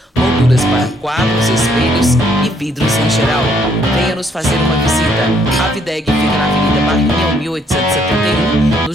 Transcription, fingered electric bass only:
0, 0, Header, 1, 2, 480
1, 0, Start_track
1, 0, Tempo, 407332
1, 191, Time_signature, 4, 2, 24, 8
1, 10447, End_track
2, 0, Start_track
2, 0, Title_t, "Fingered electric bass"
2, 0, Program_c, 0, 33
2, 195, Note_on_c, 0, 28, 87
2, 416, Note_off_c, 0, 28, 0
2, 438, Note_on_c, 0, 28, 86
2, 658, Note_off_c, 0, 28, 0
2, 681, Note_on_c, 0, 31, 91
2, 900, Note_off_c, 0, 31, 0
2, 1392, Note_on_c, 0, 33, 89
2, 1839, Note_off_c, 0, 33, 0
2, 1872, Note_on_c, 0, 34, 94
2, 2096, Note_off_c, 0, 34, 0
2, 2111, Note_on_c, 0, 28, 94
2, 2336, Note_off_c, 0, 28, 0
2, 2354, Note_on_c, 0, 28, 87
2, 2577, Note_off_c, 0, 28, 0
2, 2591, Note_on_c, 0, 31, 86
2, 2816, Note_off_c, 0, 31, 0
2, 3310, Note_on_c, 0, 33, 87
2, 3759, Note_off_c, 0, 33, 0
2, 3803, Note_on_c, 0, 34, 91
2, 4022, Note_off_c, 0, 34, 0
2, 4039, Note_on_c, 0, 33, 83
2, 4261, Note_off_c, 0, 33, 0
2, 4287, Note_on_c, 0, 33, 78
2, 4505, Note_off_c, 0, 33, 0
2, 4525, Note_on_c, 0, 36, 83
2, 4744, Note_off_c, 0, 36, 0
2, 5238, Note_on_c, 0, 38, 89
2, 5683, Note_off_c, 0, 38, 0
2, 5717, Note_on_c, 0, 39, 90
2, 5939, Note_off_c, 0, 39, 0
2, 5959, Note_on_c, 0, 33, 89
2, 6181, Note_off_c, 0, 33, 0
2, 6197, Note_on_c, 0, 33, 79
2, 6419, Note_off_c, 0, 33, 0
2, 6440, Note_on_c, 0, 36, 84
2, 6661, Note_off_c, 0, 36, 0
2, 7159, Note_on_c, 0, 38, 90
2, 7380, Note_off_c, 0, 38, 0
2, 7405, Note_on_c, 0, 31, 98
2, 7846, Note_off_c, 0, 31, 0
2, 7878, Note_on_c, 0, 38, 90
2, 8100, Note_off_c, 0, 38, 0
2, 8115, Note_on_c, 0, 38, 89
2, 8338, Note_off_c, 0, 38, 0
2, 8355, Note_on_c, 0, 40, 86
2, 8577, Note_off_c, 0, 40, 0
2, 9081, Note_on_c, 0, 42, 97
2, 9523, Note_off_c, 0, 42, 0
2, 9562, Note_on_c, 0, 44, 90
2, 9780, Note_off_c, 0, 44, 0
2, 9801, Note_on_c, 0, 38, 92
2, 10019, Note_off_c, 0, 38, 0
2, 10042, Note_on_c, 0, 38, 79
2, 10260, Note_off_c, 0, 38, 0
2, 10282, Note_on_c, 0, 40, 86
2, 10447, Note_off_c, 0, 40, 0
2, 10447, End_track
0, 0, End_of_file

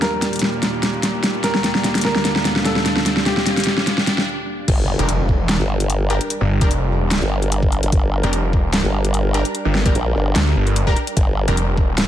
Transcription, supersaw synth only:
0, 0, Header, 1, 2, 480
1, 0, Start_track
1, 0, Key_signature, -2, "minor"
1, 0, Tempo, 405405
1, 1703, Time_signature, 4, 2, 24, 8
1, 14302, End_track
2, 0, Start_track
2, 0, Title_t, "Supersaw synth"
2, 0, Program_c, 0, 81
2, 0, Note_on_c, 0, 39, 81
2, 0, Note_on_c, 0, 46, 74
2, 0, Note_on_c, 0, 55, 96
2, 1682, Note_off_c, 0, 39, 0
2, 1683, Note_off_c, 0, 55, 0
2, 1702, Note_on_c, 0, 38, 80
2, 1702, Note_on_c, 0, 50, 74
2, 1702, Note_on_c, 0, 55, 91
2, 5014, Note_off_c, 0, 46, 0
2, 5028, Note_off_c, 0, 38, 0
2, 5029, Note_off_c, 0, 50, 0
2, 5029, Note_off_c, 0, 55, 0
2, 5542, Note_on_c, 0, 55, 81
2, 5543, Note_on_c, 0, 62, 77
2, 5543, Note_on_c, 0, 70, 91
2, 14302, Note_off_c, 0, 55, 0
2, 14302, Note_off_c, 0, 62, 0
2, 14302, Note_off_c, 0, 70, 0
2, 14302, End_track
0, 0, End_of_file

